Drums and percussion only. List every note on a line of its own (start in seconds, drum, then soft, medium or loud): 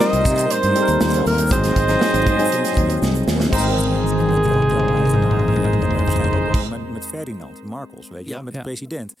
0.00 snare loud
0.00 shaker medium
0.13 closed hi-hat medium
0.13 shaker medium
0.25 kick loud
0.25 closed hi-hat medium
0.25 shaker medium
0.38 closed hi-hat medium
0.38 shaker medium
0.50 closed hi-hat medium
0.50 shaker medium
0.63 closed hi-hat medium
0.63 shaker medium
0.76 closed hi-hat medium
0.88 closed hi-hat soft
0.88 shaker soft
1.01 snare loud
1.01 shaker medium
1.13 closed hi-hat medium
1.13 shaker medium
1.26 open hi-hat medium
1.26 shaker soft
1.38 closed hi-hat medium
1.38 shaker soft
1.51 kick loud
1.51 closed hi-hat medium
1.51 shaker medium
1.64 snare soft
1.64 closed hi-hat medium
1.64 shaker medium
1.76 kick medium
1.76 closed hi-hat medium
1.76 shaker soft
1.88 snare soft
1.88 closed hi-hat soft
1.88 shaker soft
2.01 snare loud
2.01 shaker medium
2.14 closed hi-hat medium
2.14 shaker medium
2.27 kick loud
2.27 closed hi-hat medium
2.27 shaker medium
2.39 closed hi-hat medium
2.39 shaker soft
2.52 closed hi-hat medium
2.52 shaker medium
2.64 snare soft
2.64 closed hi-hat medium
2.64 shaker soft
2.77 kick medium
2.77 closed hi-hat medium
2.90 closed hi-hat soft
2.90 shaker soft
3.03 snare medium
3.03 shaker medium
3.15 shaker soft
3.28 snare medium
3.28 shaker soft
3.40 snare medium
3.40 shaker soft
3.53 kick loud
3.53 crash loud
3.53 shaker medium
3.78 high tom soft
3.87 high tom soft
3.95 high tom soft
4.03 high tom medium
4.12 high tom medium
4.20 high tom medium
4.29 high tom medium
4.37 high tom medium
4.45 mid tom medium
4.54 mid tom medium
4.62 mid tom medium
4.71 mid tom medium
4.80 mid tom medium
4.88 mid tom medium
4.97 mid tom medium
5.05 mid tom medium
5.14 mid tom medium
5.22 mid tom medium
5.31 mid tom medium
5.39 mid tom medium
5.48 mid tom medium
5.56 mid tom medium
5.65 mid tom medium
5.73 mid tom medium
5.82 floor tom medium
5.91 floor tom medium
5.99 floor tom medium
6.08 floor tom medium
6.16 floor tom medium
6.24 floor tom medium
6.33 floor tom medium
6.54 kick loud
6.54 crash loud